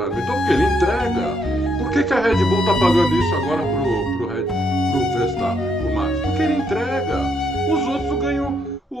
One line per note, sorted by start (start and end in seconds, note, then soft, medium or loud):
0.13 0.51 F#2 medium
0.13 1.01 G#5 medium
0.34 0.51 C#4 soft
0.56 0.95 C#2 medium
0.56 0.91 F#4 medium
1.00 1.38 F#2 medium
1.00 1.18 A#3 medium
1.00 1.24 F#5 medium
1.23 1.40 F#4 medium
1.23 1.45 F5 medium
1.44 1.82 C#2 medium
1.44 1.79 D#4 medium
1.44 1.67 D#5 medium
1.66 1.88 G#5 medium
1.89 2.26 F#2 medium
1.89 2.06 A#4 medium
2.11 2.45 C#4 medium
2.32 2.70 F#2 medium
2.32 3.22 B5 medium
2.54 2.71 G#4 medium
2.76 3.14 G#1 medium
2.76 3.10 B3 medium
3.19 3.57 F#2 medium
3.19 3.36 G#4 medium
3.19 3.45 A#5 medium
3.42 3.58 C#4 medium
3.42 3.66 G#5 medium
3.63 4.00 G#1 medium
3.63 3.97 G#4 medium
3.63 3.86 F5 medium
3.84 4.06 A#5 medium
4.06 4.44 F#2 medium
4.06 4.23 C#4 medium
4.27 4.45 G#4 medium
4.49 4.87 F#2 loud
4.49 5.32 F#5 medium
4.71 4.88 C#4 medium
4.93 5.31 C#2 medium
4.93 5.27 F#4 medium
5.36 5.74 F#2 medium
5.36 5.53 A#3 medium
5.36 5.57 F5 medium
5.58 5.75 F#4 medium
5.58 6.03 D#5 medium
5.79 6.18 C#2 medium
5.79 6.13 D#4 medium
6.02 6.25 C#5 medium
6.23 6.61 F#2 medium
6.23 6.40 A#4 medium
6.23 6.46 F#5 medium
6.45 6.79 C#4 medium
6.45 6.61 F5 medium
6.59 6.68 G#5 soft
6.67 7.05 F#2 medium
6.67 8.43 F#5 medium
6.89 7.06 G#4 medium
7.11 7.48 C#2 medium
7.11 7.45 C#4 medium
7.54 7.93 F#2 medium
7.54 7.71 G#4 medium
7.76 7.94 C#4 soft
7.98 8.37 C#2 medium
7.98 8.33 G#4 medium
8.43 8.80 F#2 medium
8.43 8.61 C#4 medium
8.65 8.80 G#4 medium